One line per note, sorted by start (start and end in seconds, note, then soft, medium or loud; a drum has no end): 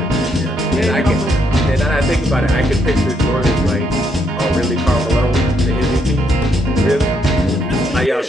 0.00 0.08 G#3 soft
0.00 0.09 D#4 soft
0.09 0.22 A#1 medium
0.09 0.28 D3 medium
0.09 0.25 D#3 medium
0.09 0.25 G#3 medium
0.09 0.26 D#4 medium
0.09 0.26 F4 medium
0.09 snare soft
0.09 open hi-hat medium
0.09 high conga medium
0.09 low conga medium
0.09 shekere soft
0.24 snare soft
0.24 shekere medium
0.33 0.45 F2 medium
0.33 0.52 D#3 medium
0.33 closed hi-hat medium
0.33 low conga medium
0.33 shekere medium
0.46 0.56 G#3 soft
0.46 0.57 F4 medium
0.57 0.73 D#3 medium
0.57 0.75 D#3 medium
0.57 0.73 G#3 medium
0.57 0.73 D#4 medium
0.57 0.73 F4 medium
0.57 muted fingered electric bass stroke soft
0.57 closed hi-hat medium
0.57 shekere soft
0.72 1.03 F2 medium
0.72 closed hi-hat medium
0.72 high conga medium
0.72 shekere soft
0.82 0.99 F3 medium
0.82 closed hi-hat medium
0.82 low conga medium
0.82 shekere medium
0.94 1.03 G#3 soft
0.94 1.03 D#4 medium
0.94 1.04 F4 medium
0.94 high conga medium
1.04 1.18 A#1 medium
1.04 1.20 D#3 medium
1.04 1.23 D#3 medium
1.04 1.21 G#3 medium
1.04 1.20 D#4 medium
1.04 1.21 F4 medium
1.04 kick medium
1.04 open hi-hat medium
1.04 low conga medium
1.04 shekere medium
1.18 muted fingered electric bass stroke soft
1.18 closed hi-hat soft
1.18 shekere medium
1.27 1.64 G#1 loud
1.27 1.47 D3 medium
1.27 1.41 D#3 medium
1.27 1.39 A#3 medium
1.27 1.39 C4 medium
1.27 1.38 F4 medium
1.27 kick medium
1.27 closed hi-hat medium
1.27 shekere medium
1.39 1.50 A#3 soft
1.39 1.50 C4 medium
1.39 1.50 F4 medium
1.50 1.67 D#3 medium
1.50 1.71 D#3 medium
1.50 1.67 A#3 medium
1.50 1.68 C4 medium
1.50 1.68 F4 medium
1.50 kick medium
1.50 closed hi-hat medium
1.50 high conga medium
1.50 shekere medium
1.55 snare medium
1.66 1.98 G#1 medium
1.66 kick medium
1.66 shekere soft
1.76 1.94 F3 medium
1.76 snare soft
1.76 closed hi-hat medium
1.76 shekere medium
1.88 1.99 A#3 soft
1.88 1.99 C4 soft
1.88 2.00 F4 medium
2.00 2.13 F1 medium
2.00 2.18 D3 medium
2.00 2.16 D#3 medium
2.00 2.16 A#3 medium
2.00 2.16 C4 medium
2.00 2.17 F4 medium
2.00 open hi-hat medium
2.00 high conga medium
2.00 low conga medium
2.00 shekere soft
2.13 muted fingered electric bass stroke soft
2.13 kick medium
2.13 closed hi-hat medium
2.13 shekere medium
2.24 2.58 C2 medium
2.24 2.43 D#3 medium
2.24 closed hi-hat medium
2.24 low conga medium
2.24 shekere medium
2.36 2.47 A#3 soft
2.36 2.47 C4 medium
2.36 2.48 F4 soft
2.48 2.63 D#3 medium
2.48 2.66 D#3 medium
2.48 2.64 A#3 medium
2.48 2.64 C4 medium
2.48 2.64 F4 medium
2.48 kick medium
2.48 closed hi-hat soft
2.48 shekere soft
2.61 2.92 G#1 medium
2.61 snare soft
2.61 high conga loud
2.61 shekere soft
2.71 2.90 F3 medium
2.71 closed hi-hat medium
2.71 low conga medium
2.71 shekere medium
2.85 2.95 A#3 soft
2.85 2.95 C4 soft
2.85 2.95 F4 medium
2.85 snare soft
2.85 high conga medium
2.95 3.07 G#2 medium
2.95 3.11 D#3 soft
2.95 3.13 D#3 medium
2.95 3.11 A#3 medium
2.95 3.12 F4 medium
2.95 muted clean electric guitar stroke medium
2.95 closed hi-hat medium
2.95 shekere medium
2.99 high conga medium
2.99 low conga medium
3.09 shekere medium
3.19 3.60 A#1 medium
3.19 3.37 D3 medium
3.19 3.33 D#3 medium
3.19 3.33 G#3 medium
3.19 3.33 D#4 medium
3.19 3.32 F4 medium
3.19 kick medium
3.19 closed hi-hat medium
3.19 shekere medium
3.33 3.42 G#3 soft
3.33 3.43 D#4 medium
3.33 3.44 F4 medium
3.43 3.61 D#3 medium
3.43 3.59 G#3 medium
3.43 3.59 D#4 medium
3.43 3.60 F4 medium
3.43 muted clean electric guitar stroke medium
3.43 kick medium
3.43 snare medium
3.43 closed hi-hat soft
3.43 high conga medium
3.43 shekere medium
3.56 3.79 G2 medium
3.56 kick medium
3.56 closed hi-hat medium
3.56 shekere soft
3.66 3.85 F3 medium
3.66 closed hi-hat medium
3.66 shekere medium
3.71 high conga medium
3.80 3.90 G#3 soft
3.80 3.90 D#4 soft
3.80 3.91 F4 medium
3.90 4.02 A#1 medium
3.90 4.08 D3 medium
3.90 4.07 G#3 medium
3.90 4.07 D#4 medium
3.90 4.07 F4 medium
3.90 open hi-hat medium
3.90 shekere soft
3.95 high conga medium
3.95 low conga medium
4.03 shekere medium
4.14 4.26 F2 medium
4.14 4.33 D#3 medium
4.14 closed hi-hat medium
4.14 shekere medium
4.28 4.38 G#3 soft
4.28 4.38 D#4 medium
4.28 4.38 F4 soft
4.38 4.54 D#3 medium
4.38 4.56 D#3 medium
4.38 4.54 G#3 medium
4.38 4.54 D#4 medium
4.38 4.55 F4 medium
4.38 muted fingered electric bass stroke soft
4.38 snare soft
4.38 closed hi-hat medium
4.38 shekere soft
4.50 4.82 F2 medium
4.50 closed hi-hat soft
4.50 shekere soft
4.55 high conga medium
4.62 4.80 F3 medium
4.62 closed hi-hat medium
4.62 low conga medium
4.62 shekere medium
4.76 4.87 D#4 soft
4.76 4.86 F4 medium
4.76 muted clean electric guitar stroke soft
4.76 snare soft
4.76 high conga medium
4.87 4.98 A#1 medium
4.87 5.02 D#3 medium
4.87 5.04 D#3 medium
4.87 5.02 G#3 medium
4.87 5.03 D#4 medium
4.87 5.03 F4 medium
4.87 kick medium
4.87 open hi-hat medium
4.87 high conga medium
4.87 low conga medium
4.87 shekere medium
4.99 muted fingered electric bass stroke soft
4.99 closed hi-hat soft
4.99 shekere medium
5.10 5.44 G#1 loud
5.10 5.27 D3 medium
5.10 5.23 D#3 medium
5.10 5.23 A#3 medium
5.10 5.22 C4 medium
5.10 5.22 F4 medium
5.10 kick medium
5.10 closed hi-hat medium
5.10 shekere medium
5.23 5.34 A#3 soft
5.23 5.34 C4 soft
5.23 5.34 F4 medium
5.34 5.49 D#3 medium
5.34 5.52 D#3 medium
5.34 5.50 A#3 medium
5.34 5.50 C4 medium
5.34 5.50 F4 medium
5.34 kick medium
5.34 snare medium
5.34 closed hi-hat soft
5.34 high conga medium
5.34 shekere medium
5.48 5.78 G#1 medium
5.48 kick medium
5.48 high conga medium
5.48 shekere soft
5.59 5.75 F3 medium
5.59 snare soft
5.59 closed hi-hat medium
5.59 high conga medium
5.59 shekere medium
5.71 5.81 A#3 soft
5.71 5.81 C4 soft
5.71 5.81 F4 medium
5.80 5.93 F1 medium
5.80 5.99 D3 medium
5.80 5.97 D#3 medium
5.80 5.97 A#3 medium
5.80 5.97 C4 medium
5.80 5.98 F4 medium
5.80 snare soft
5.80 open hi-hat medium
5.80 high conga medium
5.80 low conga medium
5.80 shekere soft
5.95 muted fingered electric bass stroke soft
5.95 kick medium
5.95 closed hi-hat medium
5.95 shekere medium
6.05 6.38 C2 medium
6.05 6.22 D#3 medium
6.05 closed hi-hat medium
6.05 low conga medium
6.05 shekere medium
6.17 6.28 A#3 soft
6.17 6.29 C4 soft
6.17 6.28 F4 soft
6.28 6.46 D#3 medium
6.28 6.44 A#3 medium
6.28 6.45 C4 medium
6.28 6.45 F4 medium
6.28 kick medium
6.28 closed hi-hat medium
6.28 shekere soft
6.41 6.73 G#1 medium
6.41 snare soft
6.41 high conga medium
6.41 shekere soft
6.52 6.70 F3 medium
6.52 closed hi-hat medium
6.52 shekere medium
6.65 6.75 A#3 soft
6.65 6.76 C4 medium
6.65 6.76 F4 medium
6.65 high conga medium
6.76 6.88 G#2 medium
6.76 6.91 D#3 medium
6.76 6.94 D#3 medium
6.76 6.92 A#3 medium
6.76 6.92 C4 medium
6.76 6.92 F4 medium
6.76 closed hi-hat medium
6.76 high conga medium
6.76 low conga medium
6.76 shekere medium
6.89 shekere medium
7.00 7.39 A#1 medium
7.00 7.13 D#3 medium
7.00 7.13 G#3 medium
7.00 7.14 D#4 medium
7.00 7.14 F4 medium
7.00 muted clean electric guitar stroke medium
7.00 kick medium
7.00 closed hi-hat medium
7.00 shekere medium
7.15 7.23 G#3 soft
7.15 7.24 D#4 soft
7.23 7.41 D#3 medium
7.23 7.39 D#3 medium
7.23 7.39 G#3 medium
7.23 7.40 D#4 medium
7.23 7.40 F4 medium
7.23 kick medium
7.23 snare medium
7.23 closed hi-hat soft
7.23 high conga medium
7.23 shekere medium
7.36 7.59 G2 loud
7.36 kick medium
7.36 snare soft
7.36 closed hi-hat soft
7.36 high conga medium
7.36 shekere soft
7.47 7.65 F3 medium
7.47 closed hi-hat medium
7.47 high conga medium
7.47 shekere medium
7.60 7.70 G#3 soft
7.60 7.71 D#4 medium
7.60 7.71 F4 medium
7.70 7.83 A#1 medium
7.70 7.88 D3 medium
7.70 7.87 D#3 medium
7.70 7.87 G#3 medium
7.70 7.87 D#4 medium
7.70 7.87 F4 medium
7.70 open hi-hat medium
7.70 high conga medium
7.70 low conga medium
7.70 shekere soft
7.84 shekere medium
7.94 8.06 F2 medium
7.94 8.06 D#3 medium
7.94 closed hi-hat medium
7.94 low conga medium
7.94 shekere medium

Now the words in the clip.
yeah, yeah, And I can- vote- yeah. And then I think about it, I could picture Jordan like, oh, really, Karl Malone, the MVP? Really? Well, that's what he Like, y'all did.